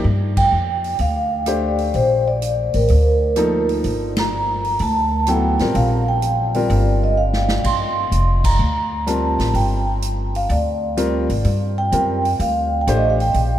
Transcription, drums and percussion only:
0.37 kick medium
0.37 crash medium
0.84 open hi-hat soft
0.99 open hi-hat soft
1.46 cross-stick medium
1.46 closed hi-hat medium
1.78 open hi-hat soft
1.94 open hi-hat soft
2.42 closed hi-hat soft
2.74 open hi-hat soft
2.88 open hi-hat soft
3.36 cross-stick medium
3.36 closed hi-hat soft
3.69 open hi-hat soft
3.84 open hi-hat soft
4.17 snare medium
4.17 ride medium
4.64 open hi-hat soft
4.79 open hi-hat soft
5.27 cross-stick medium
5.27 closed hi-hat soft
5.59 snare soft
5.59 open hi-hat soft
5.75 open hi-hat soft
6.22 closed hi-hat soft
6.54 open hi-hat soft
6.70 open hi-hat soft
7.33 snare medium
7.48 snare medium
7.64 kick medium
7.64 crash medium
8.12 closed hi-hat soft
8.44 kick medium
8.44 crash medium
9.07 cross-stick medium
9.07 closed hi-hat medium
9.39 snare soft
9.39 open hi-hat soft
9.54 open hi-hat soft
10.02 closed hi-hat medium
10.35 open hi-hat soft
10.50 open hi-hat soft
10.97 cross-stick medium
10.97 closed hi-hat soft
11.30 open hi-hat soft
11.44 open hi-hat soft
11.92 closed hi-hat soft
12.25 open hi-hat soft
12.40 open hi-hat soft
12.87 cross-stick medium
12.87 closed hi-hat medium
13.20 open hi-hat soft
13.34 open hi-hat soft

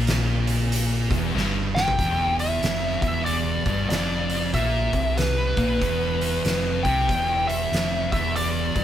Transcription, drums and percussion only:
0.07 snare loud
0.07 closed hi-hat loud
0.47 closed hi-hat medium
0.72 closed hi-hat loud
1.11 kick loud
1.11 closed hi-hat medium
1.37 snare medium
1.76 snare loud
1.88 floor tom medium
1.99 kick medium
1.99 closed hi-hat medium
2.39 closed hi-hat medium
2.63 snare loud
2.63 closed hi-hat medium
3.02 kick loud
3.02 closed hi-hat medium
3.26 closed hi-hat medium
3.66 kick loud
3.66 closed hi-hat medium
3.90 snare loud
3.90 closed hi-hat medium
4.30 closed hi-hat medium
4.54 kick loud
4.54 closed hi-hat medium
4.93 kick loud
4.93 closed hi-hat medium
5.18 snare loud
5.18 closed hi-hat loud
5.57 kick loud
5.57 closed hi-hat medium
5.82 kick loud
5.82 closed hi-hat medium
6.21 closed hi-hat medium
6.45 snare loud
6.45 closed hi-hat loud
6.85 kick loud
6.85 closed hi-hat medium
7.09 kick loud
7.09 closed hi-hat medium
7.49 closed hi-hat medium
7.73 snare loud
7.73 closed hi-hat loud
8.12 kick loud
8.12 closed hi-hat medium
8.36 closed hi-hat medium
8.76 kick loud
8.76 closed hi-hat medium

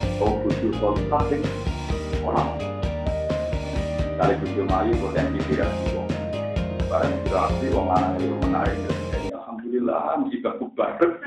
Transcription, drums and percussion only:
0.03 kick loud
0.03 hi-hat pedal medium
0.03 open hi-hat medium
0.26 kick loud
0.26 hi-hat pedal medium
0.26 open hi-hat loud
0.50 snare loud
0.50 hi-hat pedal medium
0.50 open hi-hat loud
0.73 hi-hat pedal medium
0.73 open hi-hat medium
0.96 kick loud
0.96 hi-hat pedal medium
0.96 open hi-hat medium
1.20 kick loud
1.20 hi-hat pedal medium
1.20 open hi-hat medium
1.43 snare loud
1.43 hi-hat pedal medium
1.43 open hi-hat loud
1.67 kick loud
1.67 hi-hat pedal medium
1.67 open hi-hat medium
1.90 kick loud
1.90 hi-hat pedal medium
1.90 open hi-hat medium
2.13 kick loud
2.13 snare soft
2.13 hi-hat pedal medium
2.13 open hi-hat loud
2.37 snare loud
2.37 hi-hat pedal medium
2.37 open hi-hat medium
2.60 hi-hat pedal medium
2.60 open hi-hat medium
2.83 kick loud
2.83 hi-hat pedal medium
2.83 open hi-hat medium
3.07 kick loud
3.07 hi-hat pedal medium
3.07 open hi-hat medium
3.29 snare loud
3.29 hi-hat pedal medium
3.29 open hi-hat loud
3.53 kick loud
3.53 hi-hat pedal medium
3.53 open hi-hat medium
3.76 kick loud
3.76 hi-hat pedal medium
3.76 open hi-hat medium
3.98 kick loud
3.98 snare soft
3.98 hi-hat pedal medium
3.98 open hi-hat loud
4.22 snare loud
4.22 hi-hat pedal medium
4.22 open hi-hat medium
4.46 hi-hat pedal medium
4.46 open hi-hat medium
4.70 kick loud
4.70 hi-hat pedal medium
4.70 open hi-hat medium
4.93 kick loud
4.93 hi-hat pedal medium
4.93 open hi-hat medium
5.17 snare medium
5.40 snare loud
5.51 snare loud
5.63 kick loud
5.63 hi-hat pedal medium
5.63 open hi-hat medium
5.86 kick loud
5.86 snare soft
5.86 hi-hat pedal medium
5.86 open hi-hat loud
6.09 snare loud
6.09 hi-hat pedal medium
6.09 open hi-hat loud
6.33 hi-hat pedal medium
6.33 open hi-hat medium
6.56 kick loud
6.56 hi-hat pedal medium
6.56 open hi-hat medium
6.79 kick loud
6.79 hi-hat pedal medium
6.79 open hi-hat medium
7.03 snare loud
7.03 hi-hat pedal medium
7.03 open hi-hat loud
7.26 kick loud
7.26 hi-hat pedal medium
7.26 open hi-hat medium
7.49 kick loud
7.49 hi-hat pedal medium
7.49 open hi-hat medium
7.72 kick loud
7.72 hi-hat pedal medium
7.72 open hi-hat loud
7.96 snare loud
7.96 hi-hat pedal medium
7.96 open hi-hat medium
8.19 hi-hat pedal medium
8.19 open hi-hat medium
8.42 kick loud
8.42 hi-hat pedal medium
8.42 open hi-hat medium
8.65 kick loud
8.65 hi-hat pedal medium
8.65 open hi-hat medium
8.89 snare loud
8.89 hi-hat pedal medium
8.89 open hi-hat loud
9.13 kick loud
9.13 hi-hat pedal medium
9.13 open hi-hat medium

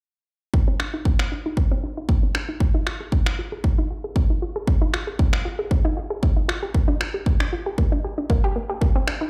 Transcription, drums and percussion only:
0.54 kick loud
0.80 finger snap medium
1.05 kick loud
1.19 finger snap medium
1.57 kick loud
2.09 kick loud
2.35 finger snap medium
2.60 kick loud
2.87 finger snap medium
3.12 kick loud
3.26 finger snap medium
3.64 kick loud
4.16 kick loud
4.67 kick loud
4.94 finger snap medium
5.19 kick loud
5.33 finger snap medium
5.71 kick loud
6.23 kick loud
6.49 finger snap medium
6.74 kick loud
7.01 finger snap medium
7.26 kick loud
7.40 finger snap medium
7.78 kick loud
8.30 kick loud
8.81 kick loud
9.08 finger snap medium

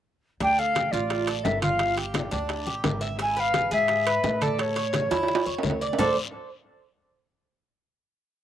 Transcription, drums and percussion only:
0.40 high bongo medium
0.40 high conga soft
0.40 high timbale medium
0.40 long guiro medium
0.58 high bongo soft
0.58 high conga soft
0.75 high bongo medium
0.75 high conga medium
0.75 high timbale medium
0.75 low timbale medium
0.75 short guiro medium
0.93 high bongo soft
0.93 high conga soft
0.93 short guiro medium
1.10 high bongo medium
1.10 high conga soft
1.10 high timbale medium
1.10 long guiro medium
1.27 high bongo soft
1.27 high conga soft
1.27 high timbale medium
1.45 high bongo medium
1.45 low bongo medium
1.45 high conga soft
1.45 low timbale medium
1.45 short guiro medium
1.62 high conga medium
1.62 high timbale medium
1.62 short guiro medium
1.79 high bongo medium
1.79 high conga soft
1.79 high timbale medium
1.79 long guiro medium
1.97 high bongo soft
1.97 high conga soft
1.97 high timbale medium
2.14 high bongo medium
2.14 high conga medium
2.14 high timbale medium
2.14 low timbale medium
2.14 short guiro medium
2.32 high bongo soft
2.32 short guiro medium
2.49 high bongo medium
2.49 high conga soft
2.49 high timbale medium
2.49 long guiro medium
2.67 high bongo soft
2.67 high conga soft
2.84 high bongo medium
2.84 low bongo medium
2.84 high conga medium
2.84 high timbale medium
2.84 low timbale medium
2.84 short guiro medium
3.02 high conga soft
3.02 short guiro medium
3.19 high bongo medium
3.19 high conga soft
3.19 high timbale medium
3.19 long guiro medium
3.36 high bongo soft
3.36 high conga soft
3.54 high bongo medium
3.54 high conga medium
3.54 high timbale medium
3.54 low timbale medium
3.54 short guiro medium
3.72 high bongo soft
3.72 high conga soft
3.72 short guiro medium
3.88 high bongo medium
3.88 high conga soft
3.88 high timbale medium
3.88 long guiro medium
4.06 high bongo soft
4.06 high conga soft
4.06 high timbale medium
4.24 high bongo medium
4.24 low bongo medium
4.24 high conga soft
4.24 low timbale medium
4.24 short guiro medium
4.41 high conga medium
4.41 high timbale medium
4.41 short guiro medium
4.59 high bongo medium
4.59 high conga soft
4.59 high timbale medium
4.59 long guiro medium
4.76 high bongo soft
4.76 high conga soft
4.76 high timbale medium
4.93 high bongo medium
4.93 high conga medium
4.93 high timbale medium
4.93 low timbale medium
4.93 short guiro medium
5.10 high bongo soft
5.10 high timbale medium
5.10 short guiro medium
5.23 high timbale medium
5.28 high bongo medium
5.28 high conga soft
5.28 long guiro medium
5.35 high timbale medium
5.46 high bongo soft
5.46 high conga soft
5.58 low timbale medium
5.63 high bongo medium
5.63 low bongo medium
5.63 high conga medium
5.63 short guiro medium
5.70 low timbale medium
5.81 high conga soft
5.81 short guiro medium
5.93 low timbale medium
5.98 low bongo medium
5.98 low conga medium
5.98 low timbale medium
5.98 long guiro medium

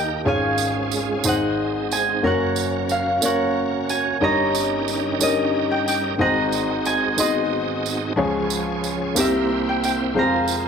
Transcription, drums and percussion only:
0.58 tambourine medium
0.91 tambourine medium
1.24 tambourine loud
1.91 tambourine medium
2.56 tambourine soft
2.89 tambourine medium
3.22 tambourine loud
3.89 tambourine medium
4.55 tambourine medium
4.88 tambourine soft
5.21 tambourine loud
5.88 tambourine medium
6.52 tambourine medium
6.86 tambourine medium
7.18 tambourine loud
7.86 tambourine medium
8.50 tambourine medium
8.84 tambourine medium
9.16 tambourine loud
9.84 tambourine medium
10.48 tambourine medium

